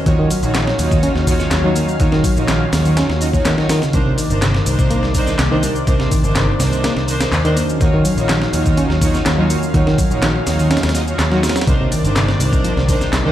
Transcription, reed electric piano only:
0.06 0.18 D#3 medium
0.19 0.29 D#3 medium
0.30 0.40 F#3 medium
0.55 0.67 D#3 medium
0.91 1.03 D#3 medium
1.03 1.13 C#4 loud
1.64 1.75 F#3 loud
1.76 1.88 A#3 medium
2.00 2.12 D#3 medium
2.13 2.23 D#3 medium
2.24 2.34 F#3 medium
2.49 2.60 D#3 medium
2.86 2.96 D#3 medium
2.97 3.07 C#4 loud
3.45 3.55 D#3 loud
3.58 3.67 D#3 medium
3.70 3.81 D#3 loud
3.83 3.91 C#3 medium
3.94 4.05 C3 medium
4.07 4.17 C3 medium
4.18 4.28 D#3 medium
4.42 4.54 C3 medium
4.79 4.90 C3 medium
4.91 5.00 A#3 loud
5.51 5.62 D#3 loud
5.63 5.75 G3 medium
5.87 5.99 C3 medium
6.00 6.10 C3 medium
6.11 6.21 D#3 medium
6.36 6.48 C3 medium
6.72 6.83 C3 medium
6.84 6.94 A#3 loud
7.45 7.56 D#3 loud
7.57 7.68 A#3 medium
7.81 7.92 D#3 medium
7.94 8.04 D#3 medium
8.05 8.15 F#3 medium
8.29 8.41 D#3 medium
8.66 8.77 D#3 medium
8.78 8.87 C#4 loud
9.38 9.50 F#3 loud
9.50 9.62 A#3 medium
9.74 9.86 D#3 medium
9.87 9.97 D#3 medium
9.99 10.08 F#3 medium
10.23 10.35 D#3 medium
10.60 10.71 D#3 medium
10.71 10.81 C#4 loud
11.32 11.43 F#3 loud
11.44 11.56 A#3 medium
11.68 11.79 C3 medium
11.81 11.91 C3 medium
11.92 12.02 D#3 medium
12.16 12.28 C3 medium
12.53 12.64 C3 medium
12.64 12.74 F3 medium
13.25 13.32 D#3 loud

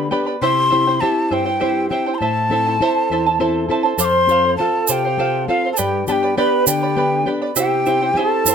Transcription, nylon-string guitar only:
0.00 0.10 D3 medium
0.00 0.10 D4 soft
0.00 0.11 G4 medium
0.11 0.35 B3 soft
0.11 0.35 D4 soft
0.11 0.36 G4 medium
0.42 0.99 C3 medium
0.72 1.00 C4 soft
0.72 1.01 E4 soft
0.72 1.01 G4 medium
1.01 1.49 C4 soft
1.01 1.49 E4 soft
1.01 1.49 G4 medium
1.31 1.89 G2 medium
1.62 1.90 C4 soft
1.62 1.89 E4 soft
1.62 1.90 G4 medium
1.91 2.14 C4 soft
1.91 2.14 E4 soft
1.91 2.15 G4 medium
2.21 2.78 A2 medium
2.50 2.79 C4 soft
2.50 2.79 E4 soft
2.50 2.79 A4 medium
2.80 3.28 C4 soft
2.80 3.28 E4 soft
2.80 3.28 A4 soft
3.10 3.68 E2 medium
3.40 3.68 C4 soft
3.40 3.67 E4 soft
3.40 3.68 A4 medium
3.69 3.93 C4 soft
3.69 3.93 E4 soft
3.69 3.93 A4 soft
3.98 4.56 F2 medium
4.27 4.58 C4 medium
4.27 4.59 F4 soft
4.27 4.59 A4 medium
4.59 5.07 C4 soft
4.59 5.07 F4 soft
4.59 5.07 A4 medium
4.89 5.47 C3 medium
5.17 5.47 C4 medium
5.17 5.47 F4 soft
5.17 5.47 A4 medium
5.48 5.72 C4 soft
5.48 5.72 F4 soft
5.48 5.72 A4 medium
5.79 6.36 G2 medium
6.08 6.36 B3 medium
6.08 6.37 D4 soft
6.08 6.37 G4 medium
6.38 6.85 B3 soft
6.38 6.86 D4 soft
6.38 6.85 G4 medium
6.67 7.25 D3 medium
6.96 7.25 B3 medium
6.96 7.25 D4 soft
6.96 7.26 G4 medium
7.26 7.50 B3 soft
7.26 7.50 D4 soft
7.26 7.51 G4 medium
7.56 8.14 C3 medium
7.86 8.13 C4 soft
7.86 8.13 E4 soft
7.86 8.14 G4 medium
8.14 8.54 C4 soft
8.14 8.54 E4 soft
8.14 8.54 G4 medium
8.45 8.54 G2 medium

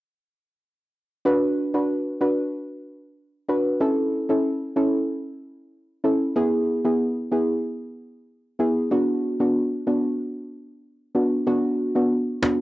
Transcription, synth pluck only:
1.25 1.70 D4 medium
1.25 1.70 F#4 medium
1.25 1.70 B4 loud
1.74 1.93 D4 medium
1.74 1.93 F#4 medium
1.74 1.94 B4 medium
2.21 2.42 D4 medium
2.21 2.42 F#4 medium
2.21 2.42 B4 medium
3.49 3.69 D4 medium
3.49 3.69 F#4 medium
3.49 3.70 B4 medium
3.80 4.25 C#4 medium
3.80 4.25 E4 medium
3.80 4.26 A4 loud
4.29 4.49 C#4 medium
4.29 4.49 E4 medium
4.29 4.49 A4 medium
4.76 4.97 C#4 medium
4.76 4.97 E4 medium
4.76 4.97 A4 medium
6.04 6.25 C#4 medium
6.04 6.25 E4 medium
6.04 6.25 A4 medium
6.36 6.81 B3 medium
6.36 6.81 E4 medium
6.36 6.81 G#4 loud
6.85 7.04 B3 medium
6.85 7.04 E4 medium
6.85 7.04 G#4 medium
7.32 7.52 B3 medium
7.32 7.52 E4 medium
7.32 7.53 G#4 medium
8.59 8.80 B3 medium
8.59 8.80 E4 medium
8.59 8.80 G#4 medium
8.91 9.36 B3 medium
8.91 9.36 D4 medium
8.91 9.36 F#4 loud
9.40 9.59 B3 medium
9.40 9.59 D4 medium
9.40 9.60 F#4 medium
9.87 10.08 B3 medium
9.87 10.08 D4 medium
9.87 10.08 F#4 medium
11.15 11.35 B3 medium
11.15 11.36 D4 medium
11.15 11.36 F#4 medium
11.47 11.91 B3 medium
11.47 11.92 D4 medium
11.47 11.92 F#4 loud
11.95 12.15 B3 medium
11.95 12.15 D4 medium
11.95 12.15 F#4 medium
12.42 12.61 B3 medium
12.42 12.61 D4 medium
12.42 12.61 F#4 medium

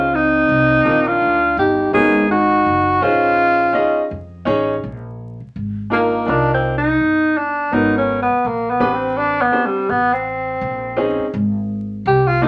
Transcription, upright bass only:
0.00 0.45 C#2 medium
0.49 0.83 C2 loud
0.85 1.19 A#1 medium
1.21 1.56 D2 medium
1.57 1.92 G1 loud
1.93 2.62 G#1 loud
2.66 3.00 F#1 loud
3.02 3.71 A#1 medium
4.11 4.45 F2 medium
4.47 4.81 A1 loud
4.83 5.37 A#1 medium
5.41 muted upright bass stroke soft
5.56 6.24 G#1 medium
6.28 6.96 C2 loud
7.00 7.69 G1 medium
7.73 8.27 G#1 medium
8.30 muted upright bass stroke medium
8.45 8.79 A#1 medium
8.80 9.49 A1 medium
9.89 10.58 A1 medium
10.61 11.15 A#1 medium
11.18 muted upright bass stroke medium
11.34 12.02 G#1 loud
12.06 12.47 C2 loud

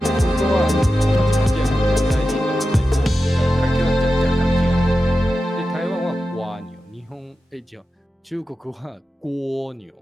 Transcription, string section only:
0.00 3.02 D#3 medium
0.00 3.02 G#3 medium
0.00 3.02 C4 medium
0.00 3.02 G4 medium
0.00 3.02 C5 medium
3.06 6.18 F3 medium
3.06 6.18 A3 medium
3.06 6.19 C4 medium
3.06 6.18 A4 medium
3.06 6.18 C5 medium

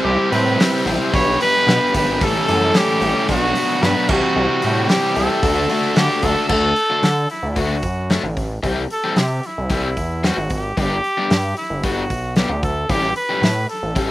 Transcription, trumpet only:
0.04 0.30 G4 loud
0.32 0.82 B4 loud
1.14 1.39 C#5 loud
1.42 1.92 B4 loud
1.96 2.25 B4 medium
2.24 2.79 A4 loud
2.77 3.29 G4 loud
3.30 3.85 F#4 loud
3.83 4.12 B4 loud
4.10 4.91 F#4 medium
4.89 5.17 G4 medium
5.15 5.96 A4 medium
5.97 6.26 G4 loud
6.24 6.48 A4 loud
6.49 7.26 A4 loud
7.31 7.50 E4 medium
7.50 7.59 E4 medium
7.58 8.11 F#4 medium
8.92 9.20 A4 medium
9.19 9.48 G4 medium
9.46 9.72 E4 medium
9.73 10.22 E4 medium
10.26 10.55 F#4 medium
10.53 10.79 G4 medium
10.80 11.54 G4 loud
11.58 11.86 E4 medium
11.84 12.36 F#4 medium
12.37 12.62 G4 medium
12.64 12.92 A4 medium
12.90 13.16 G4 loud
13.17 13.66 B4 loud
13.70 14.10 A4 medium

